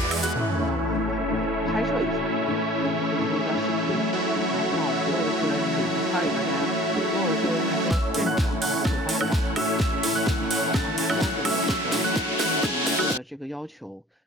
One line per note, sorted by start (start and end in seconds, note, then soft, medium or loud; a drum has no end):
0.00 0.21 E2 loud
0.00 0.31 E3 medium
0.00 0.20 G#3 loud
0.00 0.31 G#3 medium
0.00 0.31 B3 medium
0.00 0.20 E4 medium
0.00 0.20 F#4 medium
0.00 0.31 F#4 loud
0.00 0.20 B4 medium
0.00 0.20 D5 loud
0.00 0.20 D6 loud
0.11 open hi-hat loud
0.11 high woodblock medium
0.23 0.33 E2 loud
0.23 0.32 G#3 medium
0.23 0.32 E4 medium
0.23 0.32 F#4 medium
0.23 0.32 B4 medium
0.23 0.32 F#5 medium
0.23 0.32 F#6 medium
0.23 open hi-hat medium
0.23 shaker medium
0.35 7.87 E3 medium
0.35 4.10 A3 medium
0.35 7.87 A3 medium
0.35 4.09 C#4 medium
0.35 4.10 C#4 medium
0.35 4.10 E4 medium
0.35 2.22 A4 medium
0.35 4.10 C#5 medium
0.35 4.10 E5 medium
0.35 sub drop medium
0.35 shaker medium
0.47 shaker soft
0.58 0.91 A2 medium
0.58 0.91 E3 medium
0.58 0.91 A3 medium
0.58 0.91 C#4 medium
0.58 0.91 E4 medium
0.93 1.03 A2 medium
0.93 1.03 E3 medium
0.93 1.04 A3 medium
0.93 1.04 C#4 medium
0.93 1.04 E4 medium
1.29 1.39 A2 medium
1.29 1.39 E3 medium
1.29 1.39 A3 medium
1.29 1.39 C#4 medium
1.29 1.39 A4 medium
1.64 1.97 A2 medium
1.64 1.97 E3 medium
1.64 1.97 A3 medium
1.64 1.98 C#4 medium
1.64 1.98 E4 medium
2.00 2.44 A2 medium
2.00 2.45 E3 medium
2.00 2.45 A3 medium
2.00 2.45 C#4 medium
2.00 2.45 F#4 loud
2.24 4.11 G#4 medium
2.47 2.80 A2 medium
2.47 2.80 E3 medium
2.47 2.80 A3 medium
2.47 2.80 C#4 medium
2.47 2.80 E4 medium
2.82 2.92 A2 medium
2.82 2.92 E3 medium
2.82 2.93 A3 medium
2.82 2.93 C#4 medium
2.82 2.93 E4 medium
3.18 3.28 A2 medium
3.18 3.28 E3 medium
3.18 3.28 A3 medium
3.18 3.28 C#4 medium
3.18 3.28 A4 medium
3.53 3.86 A2 medium
3.53 3.86 E3 medium
3.53 3.86 A3 medium
3.53 3.87 C#4 medium
3.53 3.87 E4 medium
3.89 4.33 F#3 medium
3.89 4.33 A3 medium
3.89 4.34 C#4 medium
3.89 4.34 F#4 loud
4.13 7.88 A3 medium
4.13 7.87 C#4 medium
4.13 7.88 E4 medium
4.13 7.88 F#4 medium
4.13 6.00 F#4 medium
4.13 7.88 C#5 medium
4.13 7.88 E5 medium
4.36 4.69 F#3 medium
4.36 4.69 A3 medium
4.36 4.69 C#4 medium
4.36 4.69 E4 medium
4.71 4.81 F#3 medium
4.71 4.81 A3 medium
4.71 4.82 C#4 medium
4.71 4.82 E4 medium
5.07 5.17 F#3 medium
5.07 5.17 A3 medium
5.07 5.17 C#4 medium
5.07 5.17 G#4 medium
5.42 5.75 F#3 medium
5.42 5.75 A3 medium
5.42 5.75 C#4 medium
5.42 5.76 E4 medium
5.78 6.22 F#3 medium
5.78 6.22 A3 medium
5.78 6.23 C#4 medium
5.78 6.23 F#4 loud
5.90 shaker medium
6.02 7.89 E4 medium
6.25 6.58 F#3 medium
6.25 6.58 A3 medium
6.25 6.58 C#4 medium
6.25 6.58 E4 medium
6.60 6.70 F#3 medium
6.60 6.70 A3 medium
6.60 6.71 C#4 medium
6.60 6.71 E4 medium
6.85 shaker medium
6.96 7.06 F#3 medium
6.96 7.06 A3 medium
6.96 7.06 C#4 medium
6.96 7.06 G#4 medium
6.96 swell medium
7.32 shaker medium
7.43 7.89 F#3 medium
7.43 7.89 A3 medium
7.43 7.89 C#4 medium
7.43 7.90 F#4 medium
7.43 shaker soft
7.79 shaker medium
7.91 13.18 E3 medium
7.91 8.23 A3 loud
7.91 13.18 A3 medium
7.91 8.23 C#4 medium
7.91 11.65 C#4 medium
7.91 8.23 E4 medium
7.91 11.65 A4 medium
7.91 8.23 C#5 medium
7.91 8.23 E5 loud
7.91 8.23 E6 medium
7.91 kick loud
7.91 snare soft
7.91 riser medium
8.14 8.47 A2 medium
8.14 8.47 E3 medium
8.14 8.47 A3 medium
8.14 8.47 C#4 medium
8.14 8.47 E4 medium
8.14 open hi-hat medium
8.26 8.59 A3 medium
8.26 8.59 C#4 medium
8.26 8.59 E4 medium
8.26 8.59 C#5 medium
8.26 8.59 F#5 medium
8.26 8.59 F#6 medium
8.38 kick loud
8.38 snare soft
8.49 8.59 A2 medium
8.49 8.59 E3 medium
8.49 8.59 A3 medium
8.49 8.60 C#4 medium
8.49 8.60 E4 medium
8.62 8.82 A3 medium
8.62 8.82 C#4 medium
8.62 8.82 E4 medium
8.62 8.82 C#5 medium
8.62 8.82 F#5 medium
8.62 8.82 F#6 medium
8.62 open hi-hat loud
8.85 8.95 A2 medium
8.85 8.95 E3 medium
8.85 9.18 A3 medium
8.85 8.95 A3 medium
8.85 9.18 C#4 medium
8.85 8.95 C#4 medium
8.85 9.18 E4 medium
8.85 8.95 A4 medium
8.85 9.18 C#5 medium
8.85 9.18 A6 medium
8.85 kick loud
8.85 snare soft
8.85 high woodblock medium
9.09 open hi-hat loud
9.20 9.53 A2 medium
9.20 9.53 E3 medium
9.20 9.53 A3 medium
9.20 9.53 C#4 medium
9.20 9.53 E4 medium
9.20 9.54 E4 medium
9.20 9.53 C#5 medium
9.20 9.53 F#5 loud
9.20 9.53 F#6 medium
9.20 high woodblock medium
9.32 kick loud
9.32 snare medium
9.56 10.00 A2 medium
9.56 10.00 E3 medium
9.56 9.77 A3 loud
9.56 10.01 A3 medium
9.56 9.77 C#4 medium
9.56 10.01 C#4 medium
9.56 9.77 E4 medium
9.56 10.01 F#4 loud
9.56 9.77 C#5 medium
9.56 9.77 E5 loud
9.56 9.77 E6 loud
9.56 open hi-hat loud
9.56 high woodblock medium
9.80 10.12 E6 loud
9.80 kick loud
9.80 snare medium
10.03 10.36 A2 medium
10.03 10.36 E3 medium
10.03 10.36 A3 medium
10.03 10.36 C#4 medium
10.03 10.36 E4 medium
10.03 open hi-hat loud
10.15 10.48 A3 medium
10.15 10.48 C#4 medium
10.15 10.48 E4 medium
10.15 10.48 C#5 medium
10.15 10.48 F#5 medium
10.15 10.48 F#6 medium
10.27 kick loud
10.27 snare medium
10.38 10.48 A2 medium
10.38 10.48 E3 medium
10.38 10.48 A3 medium
10.38 10.49 C#4 medium
10.38 10.49 E4 medium
10.51 10.71 A3 medium
10.51 10.71 C#4 medium
10.51 10.71 E4 medium
10.51 10.71 C#5 medium
10.51 10.71 F#5 medium
10.51 10.71 F#6 medium
10.51 open hi-hat loud
10.74 10.84 A2 medium
10.74 10.84 E3 medium
10.74 11.07 A3 medium
10.74 10.84 A3 medium
10.74 11.07 C#4 medium
10.74 10.84 C#4 medium
10.74 11.07 E4 medium
10.74 10.84 A4 loud
10.74 11.07 A6 medium
10.74 kick loud
10.74 snare medium
10.74 high woodblock medium
10.98 open hi-hat loud
11.09 11.42 A2 medium
11.09 11.42 E3 medium
11.09 11.42 A3 medium
11.09 11.42 C#4 medium
11.09 11.42 E4 medium
11.09 11.43 E4 medium
11.09 11.42 C#5 medium
11.09 11.42 F#5 loud
11.09 11.42 F#6 medium
11.09 high woodblock medium
11.21 kick loud
11.21 snare medium
11.45 11.89 F#3 loud
11.45 11.89 A3 medium
11.45 11.66 A3 loud
11.45 11.66 C#4 medium
11.45 11.90 C#4 medium
11.45 11.66 E4 medium
11.45 11.90 F#4 loud
11.45 11.66 C#5 medium
11.45 11.66 E5 loud
11.45 11.66 E6 loud
11.45 open hi-hat loud
11.45 high woodblock medium
11.69 12.01 A3 loud
11.69 13.18 C#4 medium
11.69 12.01 F#4 medium
11.69 13.18 F#4 loud
11.69 12.01 C#5 medium
11.69 12.01 E6 loud
11.69 kick loud
11.69 snare medium
11.92 12.25 F#3 medium
11.92 12.25 A3 medium
11.92 12.25 C#4 medium
11.92 12.25 E4 medium
11.92 snare medium
11.92 open hi-hat loud
12.04 12.37 A3 medium
12.04 12.37 E4 medium
12.04 12.37 F#4 medium
12.04 12.37 C#5 medium
12.04 12.37 F#5 medium
12.04 12.37 F#6 medium
12.16 kick loud
12.16 snare medium
12.27 12.37 F#3 medium
12.27 12.37 A3 medium
12.27 12.38 C#4 medium
12.27 12.38 E4 medium
12.40 12.60 A3 medium
12.40 12.60 E4 medium
12.40 12.60 F#4 medium
12.40 12.60 C#5 medium
12.40 12.60 F#5 medium
12.40 12.60 F#6 medium
12.40 snare medium
12.40 open hi-hat loud
12.63 12.73 F#3 medium
12.63 12.73 A3 medium
12.63 12.73 C#4 medium
12.63 12.96 E4 medium
12.63 12.96 F#4 medium
12.63 12.73 G#4 loud
12.63 12.96 G#6 medium
12.63 kick loud
12.63 snare medium
12.63 high woodblock medium
12.87 snare medium
12.87 open hi-hat loud
12.98 13.18 F#3 medium
12.98 13.18 A3 medium
12.98 13.18 C#4 medium
12.98 13.18 E4 medium
12.98 13.18 F#4 medium
12.98 13.18 C#5 medium
12.98 13.18 F#5 loud
12.98 13.18 F#6 loud
12.98 high woodblock medium
13.10 kick loud
13.10 snare medium